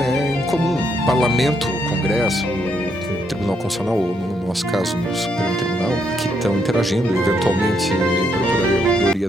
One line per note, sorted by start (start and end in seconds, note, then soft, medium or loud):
0.00 0.73 C2 medium
0.00 0.57 C3 soft
0.00 0.14 D#3 medium
0.00 0.34 C4 medium
0.00 0.26 C5 soft
0.00 0.16 A5 medium
0.14 0.23 D#3 soft
0.14 0.35 A#4 soft
0.14 0.36 G5 medium
0.34 0.76 F3 soft
0.34 1.58 F4 soft
0.34 0.69 C5 soft
0.34 0.55 F5 medium
0.57 0.77 C3 soft
0.57 0.65 A5 medium
0.77 1.99 D2 soft
0.77 1.62 F3 soft
0.77 1.00 A#5 medium
0.98 1.32 D3 soft
0.98 1.22 A5 medium
1.18 1.52 A#4 soft
1.18 1.41 G5 medium
1.40 1.60 A4 soft
1.40 1.62 F5 medium
1.60 2.46 D3 soft
1.60 1.69 F4 soft
1.60 1.94 A#4 soft
1.60 2.02 A#5 medium
1.81 2.02 D3 soft
1.81 2.01 D4 soft
2.02 2.84 C2 soft
2.02 3.28 D#4 soft
2.02 2.45 G5 medium
2.23 2.57 G2 soft
2.44 2.88 D#3 soft
2.44 2.68 C5 medium
2.44 2.78 C5 soft
2.65 2.86 A#4 soft
2.65 2.89 D#5 soft
2.86 3.29 F2 soft
2.86 3.30 F3 soft
2.86 3.24 D5 soft
3.09 3.29 G4 soft
3.09 3.29 A4 soft
3.23 3.32 C5 soft
3.31 4.58 A#2 soft
3.31 4.39 F3 soft
3.31 4.39 F4 soft
3.31 3.77 C5 soft
3.53 3.88 F3 soft
3.74 4.10 A#4 soft
3.74 4.19 A#4 soft
3.98 4.19 A4 soft
4.19 4.53 A#4 soft
4.41 4.62 F3 soft
4.61 5.86 A#2 soft
4.61 4.81 F4 medium
4.61 4.71 F5 soft
4.83 5.18 F3 soft
4.83 4.91 D#4 medium
4.83 5.05 D#5 soft
5.04 5.12 D4 medium
5.04 5.24 F4 soft
5.04 5.24 A#4 soft
5.04 5.36 D5 soft
5.04 5.92 F5 medium
5.27 5.60 D4 soft
5.37 5.49 D#4 medium
5.37 5.48 D#5 soft
5.47 5.79 F4 medium
5.47 5.67 F4 soft
5.47 5.67 A#4 soft
5.47 5.78 F5 soft
5.68 5.89 F3 soft
5.79 5.91 D4 medium
5.79 5.83 D5 soft
5.87 7.13 D#2 soft
5.87 6.33 D#4 medium
5.87 6.31 D#5 soft
5.87 6.33 D#5 soft
6.11 6.45 A#2 soft
6.30 6.53 A#3 medium
6.30 6.50 G4 soft
6.30 6.51 A#4 soft
6.30 6.75 C5 medium
6.52 6.62 C4 soft
6.52 6.87 D#4 soft
6.52 6.60 C5 soft
6.73 6.82 D4 medium
6.73 6.93 G4 soft
6.73 7.15 A#4 soft
6.73 6.93 A#4 soft
6.73 6.81 D5 medium
6.95 7.16 A#2 soft
7.04 7.17 D#4 medium
7.04 7.09 D#5 soft
7.15 8.38 F2 soft
7.15 7.58 A4 medium
7.15 7.39 C5 medium
7.15 7.23 C6 medium
7.36 7.71 C3 soft
7.36 7.58 A#4 medium
7.36 7.61 A#5 medium
7.57 7.77 F4 soft
7.57 7.77 A4 soft
7.57 7.67 A4 medium
7.57 8.45 C5 medium
7.57 7.91 A5 medium
7.79 8.13 D#4 soft
7.90 7.95 A#4 medium
7.90 7.95 A#5 medium
8.00 8.19 F4 soft
8.00 8.19 A4 soft
8.00 8.08 C5 medium
8.00 8.34 C6 medium
8.21 8.42 C3 soft
8.32 8.37 A4 medium
8.32 8.43 A5 medium
8.41 9.13 A#1 medium
8.41 8.63 A#4 medium
8.41 8.85 D5 medium
8.41 8.66 A#5 medium
8.63 8.97 F2 soft
8.63 8.71 G4 medium
8.63 8.88 G5 medium
8.83 9.03 F4 soft
8.83 8.92 F4 medium
8.83 9.03 D5 soft
8.83 9.13 F5 medium
8.83 9.08 F5 medium
9.05 9.13 D4 soft
9.05 9.13 G4 medium
9.05 9.13 G5 medium